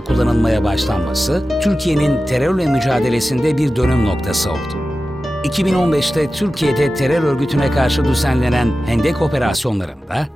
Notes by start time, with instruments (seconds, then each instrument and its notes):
Already playing: grand piano G3 D4 G4 A#4 C5, pedal steel guitar D4, nylon-string guitar C5
0.08 upright bass C2, grand piano C2 C3 G3 C4 D#4 A#4, pedal steel guitar D#4
0.56 grand piano G3 C4 D#4 A#4
0.82 nylon-string guitar D5
1.03 grand piano G3 C4 D#4 A#4
1.50 nylon-string guitar D#5
1.96 grand piano G3 C4 D#4 A#4, nylon-string guitar D#5
2.66 nylon-string guitar F5
2.90 grand piano G3 A#3 C4 D#4, nylon-string guitar A4
3.38 nylon-string guitar A#4
3.82 upright bass D2, grand piano D2 D3 F3 A#3 D4 A#4, pedal steel guitar G4
4.28 grand piano F3 A#3 D4 A4
4.55 nylon-string guitar C5
4.74 grand piano F3 A#3 D4 G4
5.24 nylon-string guitar D5
5.67 grand piano F3 A#3 D4 C5, nylon-string guitar D5
6.62 grand piano F3 A#3 D4 A4, pedal steel guitar F4, nylon-string guitar A4
7.11 nylon-string guitar A#4
7.56 upright bass D2, grand piano D2 D3 F3 A#3 D4 A4, pedal steel guitar D4, nylon-string guitar A4
8.03 grand piano F3 A#3 D4 A#4, nylon-string guitar A#4
8.50 grand piano F3 A#3 D4 A4, nylon-string guitar C5
8.98 nylon-string guitar D5
9.45 grand piano F3 A#3 D4 G4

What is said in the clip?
kullanılmaya başlanması, Türkiye'nin terörle mücadelesinde bir dönüm noktası oldu. 2015'te Türkiye'de terör örgütüne karşı düzenlenen Hendek operasyonlarında,